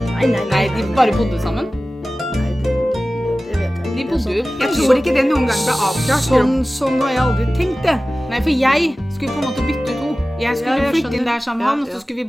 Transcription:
0.00 0.34 A#1 medium
0.00 0.49 A#3 medium
0.05 0.20 G3 medium
0.05 0.21 A#4 medium
0.21 0.35 A3 medium
0.21 0.45 D#4 soft
0.21 0.45 G4 soft
0.21 0.46 A#4 medium
0.21 0.37 C5 medium
0.21 darbuka tek medium
0.36 0.49 A#3 medium
0.36 0.51 D5 medium
0.50 0.94 D2 medium
0.50 1.10 D3 medium
0.50 0.64 A3 medium
0.50 0.66 C5 loud
0.50 darbuka dum medium
0.65 0.79 G3 medium
0.65 0.81 A#4 medium
0.80 0.94 F3 medium
0.80 1.30 D4 soft
0.80 1.30 F4 soft
0.80 0.96 A4 medium
0.80 1.30 A4 medium
0.80 darbuka tek medium
0.95 1.10 A3 medium
0.95 1.11 C5 medium
1.11 1.54 A1 loud
1.11 1.68 A3 medium
1.11 1.70 A3 medium
1.11 1.68 D5 medium
1.11 darbuka tek medium
1.27 darbuka tek soft
1.43 1.67 D4 soft
1.43 1.67 F4 soft
1.43 1.67 A4 medium
1.43 darbuka tek medium
1.57 darbuka tek soft
1.72 2.14 D2 medium
1.72 2.31 D3 medium
2.02 2.51 D4 soft
2.02 2.51 F4 soft
2.02 2.51 A4 soft
2.02 2.17 D#5 medium
2.19 2.32 F5 loud
2.32 2.74 C2 medium
2.32 2.92 A3 medium
2.32 2.61 D5 medium
2.63 2.87 D4 soft
2.63 2.88 F4 soft
2.63 2.87 A4 soft
2.63 2.92 C5 medium
2.93 3.35 A#1 medium
2.93 3.52 A#3 medium
2.93 3.39 A#4 medium
3.24 3.72 F4 soft
3.24 3.72 A#4 soft
3.24 3.73 D5 medium
3.39 3.53 A4 medium
3.53 3.95 F2 loud
3.53 4.13 F3 medium
3.53 3.85 G4 medium
3.84 4.08 A#3 soft
3.84 4.08 F4 soft
3.84 4.12 A4 medium
3.84 4.08 D5 soft
4.14 4.56 D2 medium
4.14 4.73 D3 medium
4.45 4.93 D4 soft
4.45 4.93 F4 soft
4.45 4.93 A4 medium
4.45 4.58 D#5 medium
4.61 4.64 F5 medium
4.65 4.67 D#5 medium
4.65 4.74 F5 medium
4.74 5.16 D2 medium
4.74 5.33 A3 medium
4.74 5.02 D5 loud
5.05 5.29 D4 soft
5.05 5.29 F4 soft
5.05 5.29 A4 medium
5.05 5.33 C5 medium
5.35 5.77 D#2 medium
5.35 5.93 D#3 medium
5.35 5.77 G3 medium
5.35 5.77 A#4 medium
5.65 6.13 D#4 soft
5.65 6.14 G4 soft
5.65 6.14 A#4 soft
5.81 5.94 F3 medium
5.81 5.96 A4 medium
5.95 6.37 A#1 medium
5.95 6.23 D#3 medium
5.95 6.54 A#3 medium
5.95 6.24 G4 medium
6.25 6.54 F3 medium
6.25 6.49 D#4 soft
6.25 6.50 G4 soft
6.25 6.54 A4 medium
6.56 6.98 D2 medium
6.56 7.15 D3 medium
6.86 7.00 A3 medium
6.86 7.35 D4 soft
6.86 7.35 F4 soft
6.86 7.35 A4 soft
6.86 7.00 C5 medium
7.01 7.15 A#3 medium
7.01 7.15 D5 medium
7.16 7.58 B1 medium
7.16 7.75 A3 medium
7.16 7.58 D4 medium
7.16 7.61 F5 medium
7.47 7.70 D4 soft
7.47 7.71 F4 soft
7.47 7.71 A4 medium
7.62 8.48 C4 medium
7.62 8.48 D#5 medium
7.76 8.18 C2 medium
7.76 8.35 C3 medium
8.07 8.55 C4 soft
8.07 8.55 D#4 soft
8.07 8.56 G4 soft
8.38 8.79 D2 medium
8.38 8.95 G3 medium
8.67 8.91 C4 soft
8.67 8.91 D#4 soft
8.67 8.91 G4 medium
8.97 9.40 G1 medium
8.97 9.55 G3 medium
9.27 9.41 A#3 medium
9.27 9.75 D4 soft
9.27 9.75 G4 soft
9.27 9.41 D5 medium
9.27 9.76 D5 medium
9.42 9.56 C4 medium
9.42 9.57 D#5 medium
9.57 10.00 D2 medium
9.57 10.16 D3 medium
9.57 9.85 G3 medium
9.57 9.85 C5 medium
9.87 10.73 A#3 medium
9.87 10.11 D4 soft
9.87 10.12 G4 soft
9.87 10.73 D5 medium
9.87 10.12 D5 soft
10.18 10.60 D#2 medium
10.18 10.76 D#3 medium
10.48 10.96 D#4 soft
10.48 10.96 G4 soft
10.48 10.97 A#4 soft
10.78 11.18 D#2 medium
10.78 11.18 A#3 medium
11.08 11.18 D#4 soft
11.08 11.18 G4 soft
11.08 11.18 A#4 soft

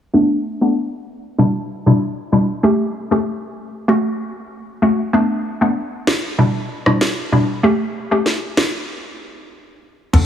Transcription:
0.13 0.57 A3 medium
0.13 0.58 B3 medium
0.13 0.58 D4 loud
0.61 0.75 A3 medium
0.61 0.75 B3 medium
0.61 0.75 D4 medium
1.38 1.53 B2 medium
1.38 1.54 G3 medium
1.38 1.54 D4 medium
1.38 1.54 E4 loud
1.86 2.00 B2 medium
1.86 2.00 G3 medium
1.86 2.00 D4 medium
1.86 2.00 E4 medium
2.32 2.47 B2 medium
2.32 2.47 G3 medium
2.32 2.47 D4 medium
2.32 2.47 E4 medium
2.63 3.07 A3 medium
2.63 3.07 C#4 medium
2.63 3.08 G4 loud
3.11 3.24 A3 medium
3.11 3.25 C#4 medium
3.11 3.25 G4 medium
3.88 4.75 A3 medium
3.88 4.75 C#4 medium
3.88 4.75 F#4 loud
4.82 5.11 A3 medium
4.82 5.11 C#4 medium
4.82 5.11 F#4 medium
5.13 5.57 A3 medium
5.13 5.57 B3 medium
5.13 5.58 D4 loud
5.61 5.75 A3 medium
5.61 5.75 B3 medium
5.61 5.75 D4 medium
6.07 snare loud
6.38 6.53 B2 medium
6.38 6.54 G3 medium
6.38 6.54 D4 medium
6.38 6.54 E4 loud
6.86 7.00 B2 medium
6.86 7.00 G3 medium
6.86 7.00 D4 medium
6.86 7.00 E4 medium
6.86 cross-stick medium
7.01 snare loud
7.32 7.47 B2 medium
7.32 7.47 G3 medium
7.32 7.47 D4 medium
7.32 7.47 E4 medium
7.63 8.07 A3 medium
7.63 8.07 C#4 medium
7.63 8.08 G4 loud
8.11 8.25 A3 medium
8.11 8.25 C#4 medium
8.11 8.25 G4 medium
8.26 snare medium
8.57 snare loud
10.13 10.25 B1 loud
10.13 10.25 B3 medium
10.13 10.25 D4 medium
10.13 10.25 A4 loud
10.13 kick loud
10.13 closed hi-hat medium
10.13 crash medium

